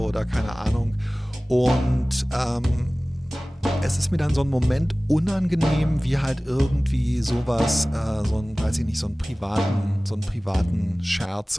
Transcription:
0.00 0.63 A#1 medium
0.33 kick medium
0.33 snare soft
0.33 closed hi-hat medium
0.66 1.62 G#1 medium
0.66 kick medium
0.66 closed hi-hat medium
1.33 closed hi-hat soft
1.65 2.61 C2 medium
1.65 snare loud
1.65 closed hi-hat medium
2.32 closed hi-hat medium
2.64 3.60 F1 medium
2.64 kick loud
2.64 closed hi-hat medium
3.31 snare soft
3.31 closed hi-hat medium
3.63 4.59 F#1 medium
3.63 snare medium
3.63 closed hi-hat medium
4.29 kick medium
4.29 closed hi-hat medium
4.62 5.58 G#1 medium
4.62 kick medium
4.62 closed hi-hat medium
5.28 closed hi-hat medium
5.61 6.57 A#1 medium
5.61 snare loud
5.61 closed hi-hat medium
6.27 closed hi-hat medium
6.60 7.56 C2 medium
6.60 kick loud
6.60 closed hi-hat medium
7.26 snare soft
7.26 closed hi-hat medium
7.58 8.54 D2 medium
7.58 snare loud
7.58 closed hi-hat medium
8.25 kick medium
8.25 closed hi-hat medium
8.57 9.53 D#2 medium
8.57 kick medium
8.57 closed hi-hat medium
9.24 closed hi-hat medium
9.56 10.52 G2 medium
9.56 snare loud
9.56 closed hi-hat medium
10.22 closed hi-hat medium
10.54 11.26 F2 medium
10.54 kick loud
10.54 closed hi-hat medium
11.20 closed hi-hat medium

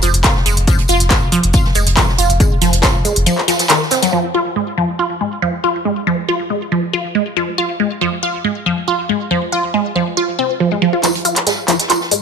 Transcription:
0.02 0.13 F1 loud
0.02 0.10 F3 loud
0.02 open hi-hat loud
0.02 tambourine medium
0.14 0.24 F1 medium
0.14 closed hi-hat medium
0.24 0.35 F4 loud
0.24 kick loud
0.24 snare loud
0.24 clap loud
0.24 closed hi-hat medium
0.24 tambourine medium
0.36 snare medium
0.46 0.56 F1 loud
0.46 0.50 G#3 medium
0.46 open hi-hat loud
0.46 tambourine medium
0.57 0.67 F1 medium
0.57 closed hi-hat medium
0.67 0.74 F3 loud
0.67 kick loud
0.67 closed hi-hat medium
0.67 tambourine medium
0.78 closed hi-hat soft
0.88 1.00 F1 loud
0.88 0.99 F4 loud
0.88 open hi-hat loud
0.88 tambourine medium
1.00 1.10 F1 medium
1.00 closed hi-hat medium
1.10 1.15 G#3 medium
1.10 kick loud
1.10 snare loud
1.10 clap loud
1.10 closed hi-hat medium
1.10 tambourine medium
1.22 1.32 F1 medium
1.32 1.39 F3 loud
1.32 open hi-hat loud
1.43 1.54 F1 medium
1.43 closed hi-hat medium
1.53 1.64 F4 loud
1.53 kick loud
1.53 closed hi-hat medium
1.53 tambourine medium
1.65 snare soft
1.75 1.86 F1 loud
1.75 1.79 G#3 medium
1.75 open hi-hat loud
1.75 tambourine medium
1.87 1.97 F1 medium
1.87 closed hi-hat medium
1.87 closed hi-hat soft
1.97 2.04 F3 loud
1.97 kick loud
1.97 snare loud
1.97 clap loud
1.97 closed hi-hat medium
1.97 tambourine medium
2.09 snare medium
2.18 2.29 F1 loud
2.18 2.29 F4 loud
2.18 open hi-hat loud
2.18 tambourine medium
2.30 2.40 F1 medium
2.30 closed hi-hat medium
2.40 2.44 G#3 medium
2.40 kick loud
2.40 closed hi-hat medium
2.40 tambourine loud
2.61 2.72 F1 loud
2.61 2.68 F3 loud
2.61 snare soft
2.61 open hi-hat loud
2.61 tambourine medium
2.73 2.83 F1 medium
2.73 closed hi-hat soft
2.73 closed hi-hat medium
2.83 2.94 F4 loud
2.83 kick loud
2.83 snare loud
2.83 clap loud
2.83 closed hi-hat medium
2.83 tambourine medium
2.94 3.05 F1 medium
3.05 3.09 G#3 medium
3.05 open hi-hat loud
3.05 tambourine medium
3.16 3.26 F1 medium
3.16 closed hi-hat medium
3.26 3.33 F3 loud
3.26 closed hi-hat medium
3.26 tambourine medium
3.38 clap soft
3.48 3.52 F3 loud
3.48 snare loud
3.48 open hi-hat loud
3.48 tambourine medium
3.59 snare loud
3.59 closed hi-hat medium
3.59 tambourine medium
3.69 3.80 D#3 medium
3.69 snare loud
3.69 clap loud
3.69 closed hi-hat medium
3.69 tambourine medium
3.82 snare medium
3.91 3.98 C4 medium
3.91 snare loud
3.91 open hi-hat loud
3.91 tambourine medium
4.02 4.12 F#3 loud
4.02 snare loud
4.02 closed hi-hat medium
4.02 tambourine medium
4.13 4.20 F3 loud
4.34 4.45 F4 loud
4.56 4.60 G#3 medium
4.78 4.84 F3 loud
4.99 5.09 F4 loud
5.21 5.25 G#3 medium
5.42 5.49 F3 loud
5.64 5.74 F4 loud
5.85 5.89 G#3 medium
6.07 6.14 F3 loud
6.28 6.39 F4 loud
6.50 6.54 G#3 medium
6.72 6.79 F3 loud
6.93 7.04 F4 loud
7.15 7.19 G#3 medium
7.37 7.43 F3 loud
7.58 7.68 F4 loud
7.80 7.84 G#3 medium
8.01 8.08 F3 loud
8.23 8.33 F4 loud
8.44 8.49 G#3 medium
8.66 8.73 F3 loud
8.88 8.98 F4 loud
9.09 9.13 G#3 medium
9.31 9.38 F3 loud
9.52 9.63 F4 loud
9.74 9.78 G#3 medium
9.96 10.02 F3 loud
10.17 10.27 F4 loud
10.39 10.49 C4 loud
10.60 10.67 F3 medium
10.72 10.75 G#3 medium
10.82 10.86 F3 loud
10.93 10.97 F4 medium
11.03 11.10 F3 loud
11.03 clap soft
11.03 closed hi-hat medium
11.03 tambourine medium
11.15 closed hi-hat soft
11.25 11.35 F4 loud
11.25 open hi-hat loud
11.25 tambourine medium
11.36 clap soft
11.36 closed hi-hat medium
11.47 11.51 G#3 medium
11.47 snare loud
11.47 closed hi-hat medium
11.47 tambourine medium
11.68 11.75 F3 medium
11.68 clap soft
11.68 open hi-hat loud
11.68 tambourine medium
11.79 snare soft
11.79 closed hi-hat medium
11.90 12.00 F4 medium
11.90 clap medium
11.90 closed hi-hat medium
11.90 tambourine medium
12.01 snare soft
12.11 12.15 G#3 medium
12.11 open hi-hat loud
12.11 tambourine medium

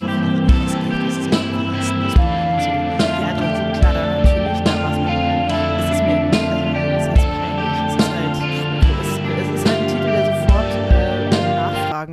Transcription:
0.00 0.48 G2 medium
0.00 2.12 G2 medium
0.00 0.49 E3 medium
0.00 2.13 E3 medium
0.00 0.47 A#3 medium
0.00 2.12 A#3 medium
0.00 0.49 C4 medium
0.00 2.13 C4 medium
0.00 0.49 E4 medium
0.00 0.50 G4 medium
0.08 0.49 G4 medium
0.48 1.74 A#3 medium
0.48 1.75 C4 medium
0.48 1.73 E4 medium
0.48 1.72 G4 medium
0.48 0.90 A4 medium
0.48 kick loud
0.48 ride medium
0.91 1.32 G4 medium
1.32 1.73 E4 medium
1.32 snare loud
1.32 ride medium
1.32 tambourine medium
1.74 2.16 A#3 medium
1.74 2.17 C4 medium
1.74 2.16 E4 medium
1.74 2.16 G4 medium
2.15 8.78 F2 medium
2.15 11.92 D3 medium
2.15 2.58 E3 medium
2.15 5.47 F3 medium
2.15 8.79 A3 medium
2.15 3.80 A3 medium
2.15 3.81 C4 medium
2.15 8.78 D4 medium
2.15 3.83 D4 medium
2.15 3.02 F5 loud
2.15 kick loud
2.15 ride medium
2.20 3.84 A4 medium
2.58 2.99 D4 medium
2.99 3.41 F4 medium
2.99 3.85 E5 medium
2.99 snare loud
2.99 ride medium
2.99 tambourine medium
3.41 3.82 G4 medium
3.81 5.07 A3 medium
3.81 5.08 C4 medium
3.81 5.08 D4 medium
3.81 4.24 A4 medium
3.81 5.05 A4 medium
3.81 4.48 D5 medium
3.81 kick medium
3.81 ride medium
4.24 4.66 G4 medium
4.24 kick medium
4.46 5.11 G5 medium
4.66 5.07 F4 medium
4.66 snare loud
4.66 ride medium
4.66 tambourine medium
5.07 5.49 C4 soft
5.07 5.50 D4 medium
5.07 5.49 F4 medium
5.07 5.49 A4 medium
5.07 5.50 F5 medium
5.48 8.82 F3 medium
5.48 7.14 A3 medium
5.48 7.15 C4 medium
5.48 7.17 D4 medium
5.48 5.91 E4 medium
5.48 6.78 E5 loud
5.48 ride medium
5.53 7.17 A4 medium
5.91 6.33 D4 medium
6.33 6.74 F4 medium
6.33 snare loud
6.33 ride medium
6.33 tambourine medium
6.74 7.16 G4 medium
6.74 7.20 D5 loud
7.16 8.41 A3 medium
7.16 8.41 C4 medium
7.16 8.41 D4 medium
7.16 7.57 A4 medium
7.16 8.39 A4 medium
7.16 8.42 A5 loud
7.16 kick loud
7.16 ride medium
7.58 7.99 G4 medium
7.99 8.39 F4 medium
7.99 snare loud
7.99 ride medium
7.99 tambourine medium
8.40 8.83 C4 medium
8.40 8.83 D4 medium
8.40 8.82 F4 medium
8.40 8.82 A4 medium
8.81 10.48 G2 medium
8.81 11.92 G2 medium
8.81 10.49 D3 medium
8.81 10.47 F3 loud
8.81 11.92 A#3 medium
8.81 10.49 A#3 loud
8.81 9.24 E4 medium
8.81 11.92 G4 medium
8.81 kick loud
8.81 ride medium
8.85 10.49 D4 medium
8.85 10.51 A#4 medium
9.24 9.66 D4 medium
9.65 10.07 F4 medium
9.65 10.52 E5 loud
9.65 snare loud
9.65 ride medium
9.65 tambourine medium
10.08 10.49 G4 medium
10.48 11.74 F3 medium
10.48 11.75 A#3 medium
10.48 11.73 D4 medium
10.48 10.90 A4 medium
10.48 11.73 A#4 medium
10.48 11.28 D5 medium
10.48 kick loud
10.48 ride medium
10.91 11.32 G4 medium
10.91 kick medium
11.27 11.35 G5 medium
11.32 11.73 F4 medium
11.32 11.77 F5 loud
11.32 snare loud
11.32 ride medium
11.32 tambourine medium
11.73 11.92 F3 soft
11.73 11.92 A#3 soft
11.73 11.92 D4 medium
11.73 11.92 F4 medium
11.73 11.92 A#4 medium
11.73 11.92 G5 loud

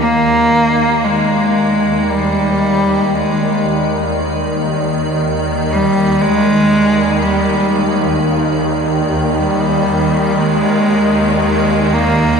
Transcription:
0.00 12.39 D#2 medium
0.00 12.39 D#3 medium
0.00 1.06 A#3 loud
0.00 12.39 D5 medium
1.05 2.12 G#3 medium
2.11 3.17 G3 medium
3.15 3.92 G#3 medium
5.71 6.23 G3 medium
6.22 7.24 G#3 loud
7.22 8.02 G3 medium
9.36 10.41 G3 medium
10.40 11.42 G#3 loud
11.42 11.96 G#3 medium
11.94 12.39 A#3 medium

